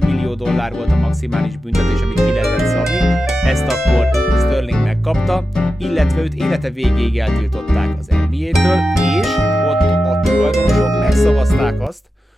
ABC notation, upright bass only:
X:1
M:4/4
L:1/8
Q:"Swing" 1/4=141
K:Cm
V:1 name="Upright bass" clef=bass
G,,,4 D,,4 | F,,,2 A,,,2 B,,,2 C,,2 | D,,2 C,,2 =B,,,2 =A,,,2 | G,,,4 D,,4 |
C,,4 D,,2 E,,2 | [K:Fm] F,,2 G,, z A,,2 F,,2 | D,,2 B,,,2 C,,2 A,,,2 |]